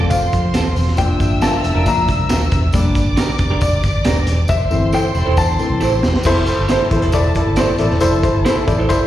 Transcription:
Already playing: grand piano F3 A3 C4
0.00 fingered electric bass F1, clean electric guitar C4 F4
0.10 violin section C5 C6, grand piano F5, kick, closed hi-hat, tambourine
0.33 fingered electric bass F2, kick, closed hi-hat, tambourine
0.54 fingered electric bass D#1, clean electric guitar C4 F4 A4, snare, closed hi-hat, tambourine
0.76 fingered electric bass E1, open hi-hat, tambourine
0.88 snare
0.97 fingered electric bass F1, grand piano F3 A#3 D4 G5, violin section E5 E6, kick, closed hi-hat, tambourine
1.20 fingered electric bass G1, kick, closed hi-hat, tambourine
1.41 clean electric guitar A3 D4 F4 A#4, grand piano A5, snare, closed hi-hat, tambourine
1.64 fingered electric bass F1, clean electric guitar G3 E4, closed hi-hat, tambourine
1.75 fingered electric bass F1, clean electric guitar D4 F4 A#4
1.86 fingered electric bass F2, grand piano F3 A#3 D4 A#5, clean electric guitar F3 D4, kick, closed hi-hat, tambourine
2.08 fingered electric bass C2, kick, closed hi-hat, tambourine
2.29 fingered electric bass D#1, clean electric guitar D4 F4 A#4, snare, closed hi-hat, tambourine
2.52 fingered electric bass E1, kick, snare, closed hi-hat, tambourine
2.73 fingered electric bass F1, grand piano G3 A#3 D4, violin section D5 D6, kick, closed hi-hat, tambourine
2.95 fingered electric bass G1, kick, closed hi-hat, tambourine
3.17 clean electric guitar D4 G4 A#4, snare, closed hi-hat, tambourine
3.29 muted fingered electric bass stroke
3.39 fingered electric bass F1, kick, closed hi-hat, tambourine
3.50 clean electric guitar D4 G4 A#4
3.61 fingered electric bass F1, grand piano D5, kick, closed hi-hat, tambourine
3.83 fingered electric bass G1, kick, closed hi-hat, tambourine
4.04 fingered electric bass D#1, clean electric guitar D4 G4 A#4, snare, closed hi-hat, tambourine
4.27 fingered electric bass E1, snare, closed hi-hat, tambourine
4.48 fingered electric bass F1, violin section C5 C6, grand piano E5, kick, tambourine
4.70 fingered electric bass G1, grand piano E3 A3 C4, tambourine
4.93 clean electric guitar E4 A4 C5, grand piano G5, tambourine
5.14 fingered electric bass E1, clean electric guitar G3 E4, tambourine
5.26 fingered electric bass E1, clean electric guitar E4 A4 C5
5.37 fingered electric bass E2, clean electric guitar D4, grand piano A5, kick, tambourine
5.59 grand piano E3 A3 C4, clean electric guitar E3 C4, muted fingered electric bass stroke, tambourine
5.70 fingered electric bass C2
5.81 fingered electric bass A1, clean electric guitar E4 A4 C5, tambourine
6.03 fingered electric bass E1, snare, tambourine
6.14 snare
6.23 fingered electric bass F1, grand piano E4 A4 C5, violin section A4 A5, kick, crash, tambourine
6.46 grand piano E4 A4 C5, closed hi-hat, tambourine
6.59 fingered electric bass G1
6.68 clean electric guitar E4 A4 C5, grand piano E4 A4 C5, snare, closed hi-hat, tambourine
6.91 fingered electric bass A1, grand piano E4 A4 C5, kick, closed hi-hat, tambourine
7.01 fingered electric bass F1, clean electric guitar E4 A4 C5, closed hi-hat
7.12 fingered electric bass E1, grand piano E4 A4 D5, kick, closed hi-hat, tambourine
7.35 grand piano E4 A4 D5, kick, closed hi-hat, tambourine
7.47 fingered electric bass G1
7.56 clean electric guitar E4 A4 C5, grand piano E4 A4 C5, snare, closed hi-hat, tambourine
7.78 fingered electric bass A1, grand piano E4 A4 D5, snare, closed hi-hat, tambourine
7.91 fingered electric bass E1, snare
8.00 fingered electric bass F1, grand piano E4 A4 C5, closed hi-hat, tambourine
8.23 grand piano E4 A4 C5, kick, closed hi-hat, tambourine
8.35 fingered electric bass G1
8.45 clean electric guitar E4 A4 C5, grand piano E4 A4 C5, snare, closed hi-hat, tambourine
8.57 muted fingered electric bass stroke
8.67 fingered electric bass A1, grand piano E4 A4 D5, kick, closed hi-hat, tambourine
8.78 clean electric guitar E4 A4 C5
8.89 fingered electric bass F1, grand piano E4 A4 C5, violin section C5 C6, kick, closed hi-hat, tambourine

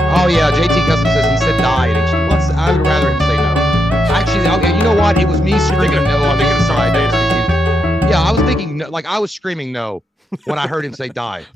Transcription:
Already playing: fingered electric bass D2, grand piano F#3 F#5
0.00 trumpet C#5
0.16 grand piano C#4 C#5 C#6, cowbell, high conga
0.33 fingered electric bass A1, trumpet D5, cowbell, high conga, low agogo
0.52 grand piano F#4 F#5 F#6, cowbell, high conga, low agogo
0.68 grand piano C#3 D5 C#6, trumpet D5, high conga, low agogo
0.88 fingered electric bass A1, cowbell, high conga
1.04 grand piano C#4 C#5 C#6, trumpet E5, cowbell, high conga, low agogo
1.23 cowbell, high conga, low agogo
1.41 grand piano E4 E5 E6, trumpet C#5, high conga, low agogo
1.58 cowbell, high conga, low agogo
1.76 fingered electric bass E2, grand piano G4 G5 G6, trumpet C#5, cowbell, high conga
1.95 cowbell, high conga, low agogo
2.12 grand piano E4 E5 E6, high conga
2.31 fingered electric bass D2, grand piano C#4 C#5 C#6, cowbell, high conga, low agogo
2.48 cowbell
2.66 grand piano F#3 F#4 F#5, trumpet A4, cowbell, high conga, low agogo
2.85 trumpet C#5, high conga, low agogo
3.02 grand piano C#4 C#5 C#6, cowbell, high conga
3.20 fingered electric bass D2, trumpet D5, cowbell, high conga, low agogo
3.38 grand piano F#4 F#5 F#6, cowbell, high conga, low agogo
3.55 grand piano C#3 D5 C#6, trumpet D5, high conga, low agogo
3.73 fingered electric bass A1, cowbell, high conga
3.90 grand piano C#4 C#5 C#6, trumpet E5, cowbell, high conga, low agogo
4.08 trumpet D5, cowbell, high conga, low agogo
4.26 grand piano E4 E5 E6, trumpet C#5, high conga, low agogo
4.45 cowbell, high bongo, high conga, low agogo
4.62 fingered electric bass E2, grand piano G4 G5 G6, trumpet C#5, cowbell, high bongo, high timbale
4.81 cowbell, high bongo, high conga, high timbale, low agogo
4.98 fingered electric bass E2, grand piano E4 E5 E6, high conga
5.16 fingered electric bass D2, grand piano C#4 C#5 C#6, cowbell, low bongo, high conga, low timbale, low agogo
5.34 cowbell, low bongo, low timbale
5.52 grand piano F#3 F#4 F#5, trumpet A4, cowbell, high conga, low agogo
5.70 trumpet C#5, high conga, low agogo
5.87 grand piano C#4 C#5 C#6, cowbell, high conga
6.05 fingered electric bass A1, trumpet D5, cowbell, high conga, low agogo
6.23 grand piano F#4 F#5 F#6, cowbell, high conga, low agogo
6.41 grand piano C#3 D5 C#6, trumpet D5, high conga, low agogo
6.59 fingered electric bass A1, cowbell, high conga
6.77 grand piano C#4 C#5 C#6, trumpet E5, cowbell, high conga, low agogo
6.94 trumpet D5, cowbell, low agogo
7.13 grand piano E4 E5 E6, trumpet C#5, high conga, low agogo
7.30 cowbell, high conga, low agogo
7.48 fingered electric bass E2, grand piano G4 G5 G6, trumpet C#5, cowbell, high conga
7.66 cowbell, high conga, low agogo
7.83 fingered electric bass E2, grand piano E4 E5 E6, high conga
8.01 fingered electric bass D2, grand piano C#4 C#5 C#6, cowbell, high conga, low agogo
8.20 cowbell, high conga
8.37 fingered electric bass D2, grand piano D3 A3 C#4 D4 F#4 A4, trumpet D5, low bongo, low conga, low timbale

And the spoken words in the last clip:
Oh yeah, JT Custom says he said die in HD. What's I would rather him say no. Actually, okay, you know what? It was me screaming of- no on the thinking of Darth inside. That was confusing. Yeah, I was thinking no, like I was screaming no when I heard him say die.